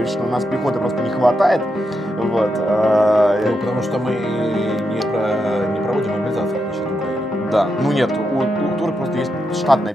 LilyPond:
\new Staff \with { instrumentName = "Felt piano" } { \clef bass \time 4/4 \key c \phrygian \tempo 4 = 97 ees16 g16 g16 ees'16 ees16 g16 c'16 ees'16 g'16 ees'16 c'16 g16 ees16 g16 g16 ees'16 | ees16 g16 c'16 ees'16 g'16 ees'16 c'16 g16 ees16 g16 g16 ees'16 ees16 g16 c'16 ees'16 | g'16 ees'16 c'16 g16 ees16 g16 g16 ees'16 ees16 g16 c''16 ees'16 g'16 c'16 c'16 g16 | ees16 f16 aes16 c'16 ees'16 c'16 aes16 f16 ees16 f16 f16 c'16 ees16 f16 aes16 c'16 | }